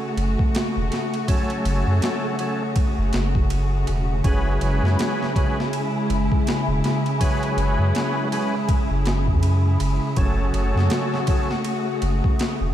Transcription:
Already playing: string section C#3 A3 F#4, synth texture G#4
0.17 sub bass F#1, ride
0.39 kick
0.55 snare, ride
0.77 sub bass E1
0.92 snare, ride
1.14 ride
1.27 tonewheel organ F#3 C#4 A4, kick, ride
1.50 ride
1.65 sub bass F#1, ride
1.87 sub bass F#2
2.02 snare, ride
2.39 tonewheel organ F#3 C#4 A4, ride
2.76 kick, ride
2.98 sub bass F#1
3.13 sub bass F#1, snare, ride
3.35 kick
3.50 ride
3.87 sub bass E1, ride
4.24 sub bass F#1, tonewheel organ F#3 C#4 G#4 B4, string section G#3 E4, kick, ride
4.61 sub bass F#1, ride
4.83 sub bass F#2, snare
4.99 snare, ride
5.23 snare
5.36 tonewheel organ F#3 C#4 G#4 B4, kick, ride
5.60 snare
5.73 ride
6.10 sub bass F#1, ride
6.32 kick
6.47 snare, ride
6.68 sub bass E1
6.84 snare, ride
7.06 ride
7.20 tonewheel organ F#3 C#4 G#4 B4, kick, ride
7.43 ride
7.57 sub bass F#1, ride
7.79 sub bass F#2
7.95 snare, ride
8.32 tonewheel organ F#3 C#4 G#4 B4, ride
8.69 kick, ride
8.90 sub bass F#1
9.06 snare, ride
9.28 sub bass F#2, kick
9.43 ride
9.80 sub bass F#1, ride
10.16 sub bass F#1, tonewheel organ F#3 C#4 A4, string section A3 F#4, kick, ride
10.54 sub bass F#1, ride
10.76 sub bass F#2, snare
10.90 snare, ride
11.14 snare
11.27 tonewheel organ F#3 C#4 A4, kick, ride
11.51 snare
11.64 ride
12.02 sub bass F#1, ride
12.24 kick
12.39 snare, ride
12.61 sub bass E1

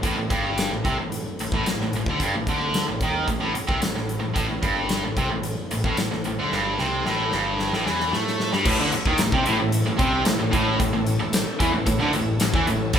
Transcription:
0.03 picked electric bass A1, distorted electric guitar A2, kick, closed hi-hat
0.17 picked electric bass A1, distorted electric guitar A2
0.30 picked electric bass G1, distorted electric guitar G2, kick, closed hi-hat
0.58 snare, closed hi-hat, tambourine
0.71 picked electric bass A1, distorted electric guitar A2
0.85 picked electric bass C2, distorted electric guitar C3, kick, closed hi-hat
0.99 picked electric bass A1, distorted electric guitar A2
1.12 closed hi-hat
1.39 picked electric bass A1, distorted electric guitar A2, closed hi-hat
1.52 picked electric bass A1, distorted electric guitar A2, kick
1.66 picked electric bass A1, distorted electric guitar A2, snare, closed hi-hat, tambourine
1.81 picked electric bass A1, distorted electric guitar A2, snare
1.93 picked electric bass A1, distorted electric guitar A2, closed hi-hat
2.06 picked electric bass D2, distorted electric guitar D3, kick
2.20 picked electric bass G1, distorted electric guitar G2, kick, closed hi-hat
2.34 picked electric bass A1, distorted electric guitar A2
2.47 picked electric bass D2, distorted electric guitar D3, kick, closed hi-hat
2.74 snare, closed hi-hat, tambourine
2.88 picked electric bass A1, distorted electric guitar A2
3.01 picked electric bass D#2, distorted electric guitar D#3, kick, closed hi-hat
3.28 picked electric bass A1, distorted electric guitar A2, kick, closed hi-hat
3.41 picked electric bass A1, distorted electric guitar A2
3.55 muted distorted electric guitar stroke, muted picked electric bass stroke, closed hi-hat
3.68 picked electric bass C2, distorted electric guitar C3, kick
3.82 picked electric bass A1, distorted electric guitar A2, snare, closed hi-hat, tambourine
3.95 picked electric bass A1, distorted electric guitar A2, snare
4.09 closed hi-hat
4.20 distorted electric guitar A2
4.24 picked electric bass A1
4.34 picked electric bass A1, distorted electric guitar A2, kick, closed hi-hat
4.48 picked electric bass A1, distorted electric guitar A2
4.62 picked electric bass G1, distorted electric guitar G2, kick, closed hi-hat
4.89 snare, closed hi-hat, tambourine
5.03 picked electric bass A1, distorted electric guitar A2
5.17 picked electric bass C2, distorted electric guitar C3, kick, closed hi-hat
5.31 picked electric bass A1, distorted electric guitar A2
5.43 closed hi-hat
5.71 picked electric bass A1, distorted electric guitar A2, closed hi-hat
5.84 picked electric bass A1, distorted electric guitar A2, kick
5.97 picked electric bass A1, distorted electric guitar A2, snare, closed hi-hat, tambourine
6.12 picked electric bass A1, distorted electric guitar A2, snare
6.24 picked electric bass A1, distorted electric guitar A2, closed hi-hat
6.39 picked electric bass D2, distorted electric guitar D3
6.52 picked electric bass G1, distorted electric guitar G2, snare
6.79 picked electric bass C2, distorted electric guitar C3, snare
7.06 picked electric bass A1, distorted electric guitar A2, snare
7.32 picked electric bass G1, distorted electric guitar G2, snare
7.59 snare
7.73 picked electric bass A1, distorted electric guitar A2, snare
7.86 picked electric bass E2, distorted electric guitar E3, snare
8.00 snare
8.12 picked electric bass A2, distorted electric guitar A3, snare
8.27 snare
8.40 snare
8.53 picked electric bass G2, distorted electric guitar G3, snare
8.65 picked electric bass A1, distorted electric guitar A2, tonewheel organ C#4 E4 A4, kick, crash
8.79 picked electric bass D2, distorted electric guitar D3
8.92 muted distorted electric guitar stroke, muted overdriven electric guitar stroke, muted picked electric bass stroke, closed hi-hat
9.05 picked electric bass D#2, distorted electric guitar D#3, kick
9.18 picked electric bass A1, distorted electric guitar A2, snare, closed hi-hat, tambourine
9.32 picked electric bass C2, distorted electric guitar C3, kick
9.46 picked electric bass A1, distorted electric guitar A2, closed hi-hat
9.60 picked electric bass A1, distorted electric guitar A2
9.72 closed hi-hat
9.86 picked electric bass A1, distorted electric guitar A2
9.98 picked electric bass C2, distorted electric guitar C3, kick, closed hi-hat
10.25 picked electric bass A1, distorted electric guitar A2, snare, closed hi-hat, tambourine
10.39 picked electric bass A1, distorted electric guitar A2
10.51 picked electric bass A1, distorted electric guitar A2, kick, closed hi-hat
10.80 picked electric bass A1, distorted electric guitar A2, kick, closed hi-hat
10.93 picked electric bass A1, distorted electric guitar A2
11.07 closed hi-hat
11.20 picked electric bass A1, distorted electric guitar A2
11.33 snare, closed hi-hat, tambourine
11.60 picked electric bass E2, distorted electric guitar E3, kick, closed hi-hat
11.73 picked electric bass A1, distorted electric guitar A2
11.86 picked electric bass A1, distorted electric guitar A2, kick, closed hi-hat
12.00 picked electric bass D2, distorted electric guitar D3
12.13 picked electric bass A1, distorted electric guitar A2, closed hi-hat
12.40 picked electric bass A1, distorted electric guitar A2, snare, closed hi-hat, tambourine
12.54 picked electric bass E2, distorted electric guitar E3, kick
12.67 picked electric bass A1, distorted electric guitar A2, closed hi-hat
12.93 picked electric bass A1, tonewheel organ C#4 E4 A4, kick, crash

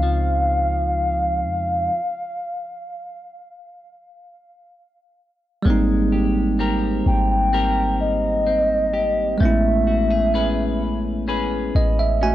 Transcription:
Already playing: 808-style bass C#2, clean electric guitar C#3 C4 D#4, tine electric piano F3 G#3 C4 D#4, soft synth lead F5
0.03 clean electric guitar F3
1.44 808-style bass F2
5.62 808-style bass G#1, tine electric piano G3 A#3, clean electric guitar G#3
5.68 tine electric piano C4 D#4
6.12 clean electric guitar G4
6.59 clean electric guitar C4 G4 A#4
7.06 808-style bass G#1, soft synth lead G5
7.31 soft synth lead G5
7.53 clean electric guitar C4 G4 A#4
8.01 soft synth lead D#5
8.47 clean electric guitar C4
8.93 clean electric guitar G4
9.38 808-style bass A1, tine electric piano G#3 B3, clean electric guitar A3, soft synth lead E5
9.43 tine electric piano C#4 E4
9.87 clean electric guitar F#4
10.11 clean electric guitar G#4
10.34 clean electric guitar C#4 G#4 B4
11.28 clean electric guitar C#4 G#4 B4
11.75 808-style bass A1, tine electric piano D#5
11.99 tine electric piano E5
12.21 tine electric piano A3 F#4 G#5, clean electric guitar C#4

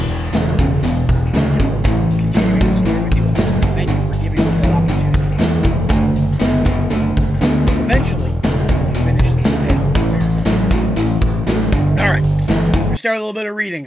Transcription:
Already playing: distorted electric guitar E2 B2
0.08 fingered electric bass E1, closed hi-hat
0.33 fingered electric bass E1, distorted electric guitar E2 C#3, snare, closed hi-hat
0.59 fingered electric bass E1, distorted electric guitar E2 C#3, kick, closed hi-hat
0.83 fingered electric bass E1, distorted electric guitar E2 B2, closed hi-hat
1.09 fingered electric bass E1, kick, closed hi-hat
1.34 fingered electric bass D2, distorted electric guitar E2 C#3, snare, closed hi-hat
1.60 fingered electric bass G#1, distorted electric guitar E2 C#3, kick, closed hi-hat
1.85 fingered electric bass A1, distorted electric guitar A2 E3, kick, closed hi-hat
2.10 fingered electric bass A1, closed hi-hat
2.34 fingered electric bass A1, distorted electric guitar A2 F#3, snare, closed hi-hat
2.61 fingered electric bass A1, distorted electric guitar A2 F#3, kick, closed hi-hat
2.85 fingered electric bass A1, distorted electric guitar A2 E3, closed hi-hat
3.11 fingered electric bass A1, kick, closed hi-hat
3.35 fingered electric bass F#1, distorted electric guitar A2 F#3, snare, closed hi-hat
3.62 fingered electric bass G1, distorted electric guitar G2 D3, kick, closed hi-hat
3.86 fingered electric bass G1, distorted electric guitar G2 D3, closed hi-hat
4.12 fingered electric bass G1, closed hi-hat
4.37 fingered electric bass G1, distorted electric guitar G2 E3, snare, closed hi-hat
4.63 fingered electric bass G1, distorted electric guitar G2 E3, kick, closed hi-hat
4.88 fingered electric bass G1, distorted electric guitar G2 D3, closed hi-hat
5.14 fingered electric bass G1, kick, closed hi-hat
5.38 fingered electric bass E2, distorted electric guitar G2 E3, snare, closed hi-hat
5.63 fingered electric bass F1, distorted electric guitar G2 E3, kick, closed hi-hat
5.89 fingered electric bass F#1, distorted electric guitar D3 A3, kick, closed hi-hat
6.14 fingered electric bass F#1, closed hi-hat
6.39 fingered electric bass F#1, distorted electric guitar D3 B3, snare, closed hi-hat
6.65 fingered electric bass F#1, distorted electric guitar D3 B3, kick, closed hi-hat
6.90 fingered electric bass F#1, distorted electric guitar D3 A3, closed hi-hat
7.17 fingered electric bass F#1, kick, closed hi-hat
7.41 fingered electric bass D2, distorted electric guitar D3 B3, snare, closed hi-hat
7.67 distorted electric guitar D3 B3, kick, closed hi-hat
7.93 fingered electric bass E1, distorted electric guitar E2 B2, kick, closed hi-hat
8.18 fingered electric bass E1, closed hi-hat
8.43 fingered electric bass E1, distorted electric guitar E2 C#3, snare, closed hi-hat
8.68 fingered electric bass E1, distorted electric guitar E2 C#3, kick, closed hi-hat
8.94 fingered electric bass E1, distorted electric guitar E2 B2, closed hi-hat
9.19 fingered electric bass E1, kick, closed hi-hat
9.44 fingered electric bass D2, distorted electric guitar E2 C#3, snare, closed hi-hat
9.69 fingered electric bass G1, distorted electric guitar E2 C#3, kick, closed hi-hat
9.95 fingered electric bass A1, distorted electric guitar A2 E3, kick, closed hi-hat
10.20 fingered electric bass A1, closed hi-hat
10.45 fingered electric bass A1, distorted electric guitar A2 F#3, snare, closed hi-hat
10.70 fingered electric bass A1, distorted electric guitar A2 F#3, kick, closed hi-hat
10.96 fingered electric bass A1, distorted electric guitar A2 E3, closed hi-hat
11.21 fingered electric bass A1, kick, closed hi-hat
11.47 fingered electric bass A1, distorted electric guitar A2 F#3, snare, closed hi-hat
11.72 fingered electric bass G1, distorted electric guitar G2 D3, kick, closed hi-hat
11.97 fingered electric bass G1, distorted electric guitar G2 D3, closed hi-hat
12.23 fingered electric bass G1, closed hi-hat
12.48 fingered electric bass G1, distorted electric guitar G2 E3, snare, closed hi-hat
12.73 fingered electric bass G1, distorted electric guitar G2 E3, kick, closed hi-hat

